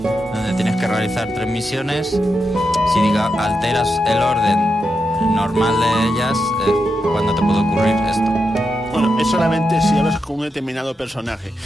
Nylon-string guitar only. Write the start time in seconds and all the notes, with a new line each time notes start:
0.04 B2 C#5
0.47 F#3
0.88 D#4 B4
1.29 F#4
1.70 D#4
1.91 A4
2.12 F#3 G#4
2.34 A4
2.54 E2 B4
2.76 D#5
2.96 G#3 C#5
3.16 D#5
3.33 E4 E5
3.72 G#4
4.09 E4 C#5
4.46 G#3
4.82 E2 B4
5.20 A3
5.56 D#4 A4
5.94 A3
6.31 B2 B4
6.67 D#4 G#4
6.86 A4
7.04 E2 G#4
7.41 G#3 E4
7.77 A2 C#5
8.16 A3 E4
8.35 E5
8.55 B2 D#5
8.95 A3 B3
9.38 E3 E5
9.83 G#3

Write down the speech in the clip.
donde tienes que realizar tres misiones. Si diga, alteras el orden normal de ellas, eh, cuando te puede ocurrir esto. Bueno, es solamente si hablas con un determinado personaje.